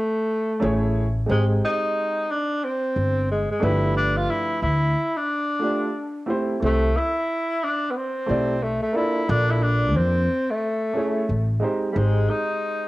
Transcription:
0.00 0.96 A3 medium
0.60 1.25 A1 loud
0.60 1.02 A3 medium
0.60 1.03 C#4 medium
0.60 1.03 E4 medium
0.60 1.04 G#4 medium
0.64 1.04 C#5 medium
1.26 1.60 G#1 loud
1.26 2.22 G#3 medium
1.26 2.23 C4 medium
1.26 2.23 D#4 medium
1.26 2.24 G4 medium
1.26 2.24 C5 medium
1.31 1.45 G#3 medium
1.65 2.33 D#4 loud
2.31 2.66 D4 medium
2.64 3.30 C4 medium
2.96 3.45 G1 medium
3.31 3.49 G#3 medium
3.51 3.65 G#3 medium
3.60 4.25 G1 medium
3.60 4.70 F3 medium
3.60 4.69 A3 medium
3.60 4.69 D4 medium
3.60 3.96 E4 medium
3.60 4.70 G4 medium
3.60 4.71 B4 medium
3.97 4.18 D4 loud
4.17 4.31 F4 loud
4.30 4.62 E4 loud
4.62 4.93 D2 medium
4.62 5.18 E4 medium
5.17 6.29 D4 medium
5.59 5.86 A3 medium
5.59 5.86 D4 soft
5.59 5.87 F4 medium
5.59 5.88 G4 medium
5.64 5.88 D5 medium
6.26 6.53 A3 medium
6.26 6.53 C4 medium
6.26 6.54 E4 medium
6.26 6.54 G4 medium
6.26 6.55 C5 medium
6.60 6.93 C2 medium
6.60 6.86 A3 medium
6.60 6.87 C4 soft
6.60 6.87 E4 medium
6.60 6.88 G4 soft
6.60 6.88 C5 medium
6.65 6.98 A3 loud
6.97 7.65 E4 loud
7.64 7.92 D4 medium
7.91 7.99 B3 medium
7.97 8.64 C4 medium
8.26 8.78 B1 medium
8.26 8.53 A3 medium
8.26 8.53 C4 medium
8.26 8.54 E4 medium
8.26 8.54 G4 medium
8.26 8.55 D5 medium
8.63 8.82 A3 medium
8.82 8.97 A3 medium
8.92 9.19 A#3 medium
8.92 9.20 D4 medium
8.92 9.31 E4 medium
8.92 9.20 F4 medium
8.92 9.21 A4 medium
8.97 9.21 D5 medium
9.27 9.96 A#1 loud
9.27 10.22 A#3 medium
9.27 10.23 D4 medium
9.27 9.52 D4 loud
9.27 10.23 F4 soft
9.27 10.24 A4 medium
9.27 10.24 D5 medium
9.50 9.64 E4 medium
9.63 9.98 D4 medium
9.96 10.26 F2 medium
9.96 10.52 C4 medium
10.51 11.63 A3 medium
10.93 11.20 A3 medium
10.93 11.20 C#4 medium
10.93 11.21 E4 medium
10.93 11.21 G#4 medium
10.98 11.22 C#5 medium
11.29 11.60 A1 medium
11.60 11.86 G#3 medium
11.60 11.87 C4 medium
11.60 11.87 D#4 medium
11.60 11.88 G4 medium
11.64 11.88 C5 medium
11.91 11.98 G3 medium
11.91 12.87 G#3 medium
11.91 12.87 C4 medium
11.91 12.87 D#4 medium
11.96 12.26 G#1 loud
11.96 12.31 G#3 medium
11.96 12.87 G4 medium
11.96 12.87 C5 medium
12.30 12.87 D#4 loud

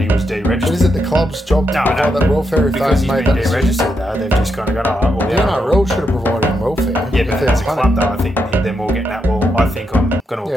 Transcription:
0.09 bombo rim loud
0.09 bombo low loud
0.09 cowbell medium
0.09 high conga soft
0.09 low conga medium
0.09 djembe bass medium
0.45 cowbell soft
0.45 djembe slap medium
0.45 djembe tone medium
0.45 high conga medium
0.63 bombo rim medium
0.63 djembe tone medium
0.80 cowbell medium
0.80 djembe slap soft
0.80 djembe bass medium
0.80 low conga medium
0.80 djembe bass medium
0.98 cowbell soft
0.98 djembe slap medium
0.98 high conga medium
1.15 bombo rim medium
1.15 bombo low medium
1.15 djembe tone medium
1.34 cowbell soft
1.50 djembe slap medium
1.50 djembe bass medium
1.50 low conga medium
1.68 bombo rim medium
1.68 cowbell soft
1.86 djembe slap loud
1.86 djembe tone medium
2.03 cowbell soft
2.03 djembe slap medium
2.03 high conga medium
2.21 bombo rim medium
2.21 bombo low medium
2.21 cowbell medium
2.21 djembe tone loud
2.21 low conga medium
2.21 djembe bass medium
2.38 bombo rim soft
2.38 djembe slap soft
2.56 bombo rim soft
2.56 cowbell soft
2.56 djembe slap medium
2.56 high conga medium
2.56 djembe tone medium
2.74 bombo rim medium
2.91 cowbell soft
2.91 djembe slap soft
2.91 djembe tone loud
2.91 high conga soft
2.91 low conga medium
2.91 djembe bass medium
3.09 cowbell soft
3.09 djembe slap medium
3.09 high conga medium
3.26 bombo rim medium
3.26 bombo low medium
3.26 djembe slap soft
3.26 djembe tone medium
3.26 djembe tone loud
3.44 bombo rim soft
3.44 cowbell soft
3.44 high conga soft
3.44 djembe tone medium
3.62 djembe slap medium
3.62 high conga medium
3.62 djembe bass medium
3.62 low conga medium
3.79 bombo rim medium
3.79 cowbell medium
3.79 djembe slap loud
3.97 djembe tone medium
4.14 cowbell medium
4.14 djembe slap medium
4.14 high conga medium
4.31 bombo rim loud
4.31 bombo low loud
4.31 cowbell medium
4.31 djembe slap loud
4.31 high conga soft
4.31 djembe bass medium
4.31 low conga medium
4.67 cowbell medium
4.67 djembe slap medium
4.67 djembe tone medium
4.67 high conga medium
4.85 bombo rim medium
4.85 djembe slap medium
5.02 cowbell medium
5.02 djembe slap soft
5.02 djembe tone medium
5.02 djembe bass medium
5.02 low conga medium
5.20 cowbell medium
5.20 djembe slap medium
5.20 high conga medium
5.37 bombo rim loud
5.37 bombo low loud
5.37 djembe slap loud
5.37 djembe tone medium
5.55 cowbell medium
5.72 djembe slap medium
5.72 high conga medium
5.72 low conga medium
5.72 djembe bass medium
5.90 bombo rim medium
5.90 cowbell medium
5.90 djembe slap medium
6.08 djembe tone medium
6.25 cowbell medium
6.25 djembe slap medium
6.25 high conga medium
6.43 bombo rim loud
6.43 bombo low loud
6.43 cowbell medium
6.43 djembe slap loud
6.43 high conga soft
6.43 djembe bass medium
6.43 low conga medium
6.78 cowbell medium
6.78 djembe slap medium
6.78 djembe tone medium
6.78 high conga medium
6.95 bombo rim medium
6.95 djembe slap medium
7.13 djembe slap soft
7.13 djembe tone medium
7.13 djembe bass medium
7.13 low conga medium
7.31 cowbell medium
7.31 djembe slap medium
7.31 high conga medium
7.48 bombo rim loud
7.48 bombo low loud
7.48 djembe slap loud
7.48 djembe tone medium
7.66 cowbell medium
7.84 djembe slap medium
7.84 high conga medium
7.84 djembe bass medium
7.84 low conga medium
8.01 bombo rim medium
8.01 cowbell medium
8.01 djembe slap medium
8.19 djembe tone medium
8.36 cowbell medium
8.36 djembe slap medium
8.36 high conga medium
8.53 bombo rim loud
8.53 bombo low loud
8.53 cowbell medium
8.53 high conga soft
8.53 djembe bass medium
8.53 low conga medium
8.89 cowbell medium
8.89 djembe slap medium
8.89 djembe tone medium
8.89 high conga medium
9.05 bombo rim medium
9.24 cowbell medium
9.24 djembe slap soft
9.24 low conga medium
9.24 djembe bass medium
9.41 cowbell soft
9.41 djembe slap medium
9.41 djembe tone loud
9.41 high conga medium
9.58 bombo rim medium
9.58 bombo low medium
9.58 djembe tone medium
9.77 cowbell soft
9.94 djembe slap medium
9.94 high conga medium
9.94 djembe tone loud
9.94 djembe bass medium
9.94 low conga medium
10.11 bombo rim medium
10.11 cowbell medium
10.11 djembe tone medium

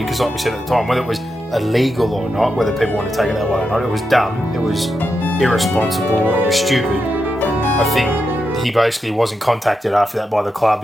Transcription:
0.01 0.64 D2 medium
0.01 0.66 F#4 medium
0.01 0.23 F#5 medium
0.22 0.57 D4 soft
0.22 0.69 A5 medium
0.44 0.64 F#4 soft
0.44 0.64 A4 soft
0.65 1.92 E2 medium
0.65 1.27 E4 medium
0.65 1.76 G#5 medium
0.88 1.23 E4 soft
1.10 1.45 B3 soft
1.32 1.67 E4 soft
1.32 1.55 G#4 medium
1.53 1.88 B3 soft
1.53 1.76 F#4 medium
1.75 1.97 B2 soft
1.75 1.95 E4 medium
1.95 2.57 A1 medium
1.95 2.03 A4 medium
2.06 2.23 E2 soft
2.16 2.34 A3 medium
2.16 2.38 E4 medium
2.27 2.44 C#4 medium
2.37 2.54 E4 medium
2.37 2.59 G#4 medium
2.49 2.59 A4 medium
2.58 3.18 C#2 medium
2.58 3.81 A4 medium
2.58 2.81 C#5 medium
2.69 2.86 C#3 soft
2.79 2.96 A3 medium
2.79 3.01 F#5 medium
2.90 3.06 E4 medium
2.99 3.16 A4 medium
2.99 3.20 E5 medium
3.10 3.20 E4 medium
3.20 4.37 D2 medium
3.20 3.39 D5 medium
3.30 3.46 A2 medium
3.39 3.56 A3 medium
3.39 3.62 C#5 medium
3.49 3.66 F#4 medium
3.60 3.76 A4 medium
3.60 3.80 B4 medium
3.70 3.86 F#4 medium
3.80 4.01 F#4 medium
3.80 4.39 A4 medium
3.80 3.96 F#5 medium
3.90 4.06 A5 medium
4.00 4.22 E4 medium
4.00 4.16 F#5 medium
4.10 4.26 A4 medium
4.19 4.36 F#4 medium
4.19 4.40 F#4 medium
4.29 4.40 A2 medium
4.39 4.98 E2 medium
4.39 4.99 E4 medium
4.50 4.66 B2 medium
4.61 4.77 D4 medium
4.72 4.87 G#4 medium
4.81 4.97 C#5 medium
4.93 5.01 D5 medium
5.00 5.59 F2 medium
5.00 5.63 G#4 medium
5.00 5.08 F5 loud
5.11 5.27 F3 medium
5.21 5.37 C#4 medium
5.21 5.41 A5 loud
5.31 5.47 G#4 medium
5.40 5.57 B4 medium
5.40 5.59 G#5 loud
5.51 5.61 C#5 medium
5.59 6.79 F#2 medium
5.59 6.22 F#4 loud
5.59 5.80 F#5 loud
5.71 5.87 C#3 medium
5.81 5.97 C#4 medium
5.81 5.89 E5 loud
5.92 6.08 F#4 medium
6.00 6.18 A4 medium
6.00 6.22 D5 loud
6.13 6.29 C#5 medium
6.20 6.45 B4 loud
6.20 6.81 C#5 loud
6.20 6.39 F#5 medium
6.34 6.49 A5 medium
6.43 6.66 A4 medium
6.43 6.58 F#5 medium
6.54 6.69 C#5 medium
6.62 6.78 F#4 medium
6.62 6.85 G#4 loud
6.74 6.83 C#3 medium
6.83 7.42 C#2 medium
6.83 7.05 F#4 loud
6.95 7.09 C#3 medium
7.04 7.23 E4 loud
7.04 7.19 E4 medium
7.14 7.29 G4 medium
7.24 7.32 G4 medium
7.24 7.40 A4 medium
7.35 7.44 E5 medium
7.41 8.04 D2 loud
7.41 7.49 D5 loud
7.45 8.04 F#4 loud
7.54 7.70 A2 medium
7.62 7.80 C#4 medium
7.62 7.86 G#5 loud
7.75 7.91 F#4 medium
7.84 8.01 A4 medium
7.84 8.05 F#5 loud
7.95 8.05 C#5 medium
8.05 8.64 D#2 loud
8.05 8.25 G#4 loud
8.16 8.32 D#3 medium
8.26 8.42 B3 medium
8.26 8.46 F#4 medium
8.37 8.52 F#4 medium
8.47 8.62 A4 medium
8.47 8.64 B4 loud
8.57 8.64 B4 medium

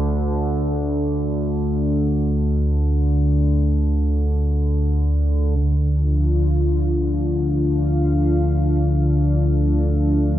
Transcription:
0.00 5.59 D2 medium
0.00 5.57 D3 medium
5.59 10.38 D2 medium
5.59 10.38 D3 medium
5.59 10.38 D4 medium
5.91 10.38 F4 medium
7.60 10.38 F5 medium
9.35 10.38 A4 medium

